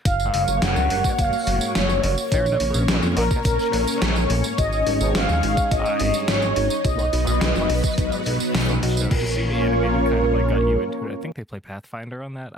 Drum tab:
CC |----------------|----------------|----------------|----------------|
HH |x-o-x-o-x-o-x-o-|x-o-x-o-x-o-x-o-|x-o-x-o-x-o-x-o-|x-o-x-o-x-o-x-o-|
TB |xx-xxx-xxx-xxx-x|xx-xxx-xxx-xxx-x|xx-xxx-xxx-xxx-x|xx-xxx-xxx-xxx-x|
SD |----o-------o---|----o-------o---|----o-------o---|----o-------o---|
BD |o------oo-------|o------oo-------|o------oo-------|o------oo-------|

CC |x---------------|
HH |----------------|
TB |----------------|
SD |----------------|
BD |o---------------|